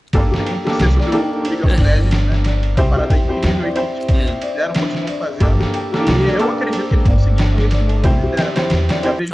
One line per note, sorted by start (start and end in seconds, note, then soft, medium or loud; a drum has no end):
0.13 0.30 G1 medium
0.13 0.61 A#3 medium
0.13 0.61 D4 medium
0.13 0.30 G4 medium
0.13 0.61 G4 medium
0.13 0.61 A4 medium
0.13 kick loud
0.13 ride medium
0.31 0.45 G4 medium
0.31 snare medium
0.46 0.63 G5 medium
0.46 ride medium
0.65 1.09 A#3 medium
0.65 1.10 D4 medium
0.65 0.79 G4 medium
0.65 1.10 G4 medium
0.65 1.10 A4 medium
0.65 snare soft
0.79 0.96 C2 medium
0.79 snare loud
0.79 ride medium
0.98 1.11 D5 medium
0.98 snare soft
1.12 2.74 A#3 medium
1.12 2.74 D4 medium
1.12 2.74 G4 medium
1.12 2.75 A4 medium
1.12 1.44 D5 medium
1.12 ride medium
1.45 1.77 C5 medium
1.45 ride medium
1.64 kick medium
1.78 2.74 G1 medium
1.78 1.96 D5 medium
1.78 kick medium
1.78 ride medium
2.11 2.43 D4 medium
2.11 snare loud
2.11 ride medium
2.32 snare soft
2.44 2.76 D5 medium
2.44 snare soft
2.44 ride medium
2.63 ride soft
2.77 2.94 C2 medium
2.77 3.24 C4 medium
2.77 3.25 E4 medium
2.77 2.95 G4 medium
2.77 3.25 G4 medium
2.77 3.25 C5 medium
2.77 kick medium
2.77 ride medium
2.97 3.09 G4 medium
3.10 3.27 G5 medium
3.10 kick medium
3.10 ride medium
3.29 3.73 C4 medium
3.29 3.73 E4 medium
3.29 3.73 G4 medium
3.29 3.43 G4 medium
3.29 3.73 C5 medium
3.43 3.60 E2 medium
3.43 snare loud
3.43 ride medium
3.62 3.75 D5 medium
3.75 5.37 C4 medium
3.75 5.37 E4 medium
3.75 5.38 G4 medium
3.75 5.38 C5 medium
3.75 4.08 D5 medium
3.75 ride medium
4.08 4.41 C5 medium
4.08 kick loud
4.08 ride medium
4.27 ride soft
4.42 4.60 D5 medium
4.42 ride medium
4.75 5.06 D4 medium
4.75 snare loud
4.75 ride medium
4.95 snare soft
5.07 5.40 D5 medium
5.07 ride medium
5.40 5.57 G1 medium
5.40 5.88 A#3 medium
5.40 5.89 D4 medium
5.40 5.57 G4 medium
5.40 5.89 G4 medium
5.40 5.89 A4 medium
5.40 kick medium
5.40 ride medium
5.60 5.73 G4 medium
5.60 snare medium
5.74 5.91 G5 medium
5.74 ride medium
5.93 6.37 A#3 medium
5.93 6.37 D4 medium
5.93 6.06 G4 medium
5.93 6.37 G4 medium
5.93 6.37 A4 medium
5.93 snare soft
6.07 6.23 C2 medium
6.07 snare loud
6.07 ride medium
6.26 6.38 D5 medium
6.26 snare soft
6.39 8.01 A#3 medium
6.39 8.01 D4 medium
6.39 8.02 G4 medium
6.39 8.02 A4 medium
6.39 6.71 D5 medium
6.39 ride medium
6.73 7.05 C5 medium
6.73 ride medium
6.91 kick medium
7.05 8.02 G1 medium
7.05 7.24 D5 medium
7.05 kick medium
7.05 ride medium
7.38 7.70 D4 medium
7.38 snare loud
7.38 ride medium
7.58 snare soft
7.71 8.03 D5 medium
7.71 snare soft
7.71 ride medium
7.89 ride soft
8.04 8.21 C2 medium
8.04 8.51 C4 medium
8.04 8.52 E4 medium
8.04 8.52 G4 medium
8.04 8.22 G4 medium
8.04 8.52 C5 medium
8.04 kick loud
8.04 ride medium
8.23 8.36 G4 medium
8.37 8.54 G5 medium
8.37 snare medium
8.37 ride medium
8.56 9.00 C4 medium
8.56 9.00 E4 medium
8.56 9.00 G4 medium
8.56 8.70 G4 medium
8.56 9.00 C5 medium
8.56 snare medium
8.56 ride medium
8.70 8.87 E2 medium
8.70 snare loud
8.70 ride medium
8.89 9.02 D5 medium
8.89 snare medium
8.89 ride medium
9.03 9.19 C4 medium
9.03 9.19 E4 medium
9.03 9.19 G4 medium
9.03 9.19 C5 medium
9.03 9.19 D5 medium
9.03 ride medium